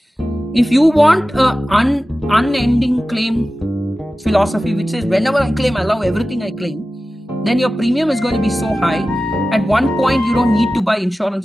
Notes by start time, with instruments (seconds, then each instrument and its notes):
0.19 fretless electric bass D#2, tine electric piano D#3 G#3 C#4 F4
0.58 fretless electric bass D#3
0.96 fretless electric bass G#2
1.34 fretless electric bass C#2
1.72 fretless electric bass D#2
2.10 fretless electric bass D#2
2.22 fretless electric bass D#2, tine electric piano D#3 C#4 F4 G#4
2.47 muted fretless electric bass stroke
2.60 fretless electric bass C#2
2.98 fretless electric bass D#3
3.36 fretless electric bass C#2
3.48 muted fretless electric bass stroke
3.61 fretless electric bass G2
3.99 fretless electric bass D#3
4.13 muted fretless electric bass stroke
4.25 fretless electric bass E2, tine electric piano E3 A3 D4 F#4
4.64 fretless electric bass E3
5.02 fretless electric bass A2
5.39 fretless electric bass D2
5.77 fretless electric bass E2
6.03 fretless electric bass G#1, tine electric piano D#3 G#3 C#4 F4
7.28 tine electric piano D3 G3 C4 F4
8.08 flute F5
8.31 fretless electric bass D#2, tine electric piano D3 G3 C4 F4, flute G5
8.70 fretless electric bass A#1
8.82 tine electric piano D3 G3 C4 F4
9.07 fretless electric bass A#1, flute A#5
9.32 fretless electric bass G2, tine electric piano D3 G3 C4 D4
9.58 muted fretless electric bass stroke
9.71 fretless electric bass D#2
9.82 tine electric piano D3 G3 C4 F4, flute A#5
9.96 muted fretless electric bass stroke
10.09 fretless electric bass D#2, flute C6
10.34 fretless electric bass D#2, tine electric piano D3 G3 C4 F4, flute A#5
10.72 fretless electric bass A#1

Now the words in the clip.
If you want a un, unending claim philosophy, which says whenever I claim, I allow everything I claim, then your premium is going to be so high. At one point, you don't need to buy insurance.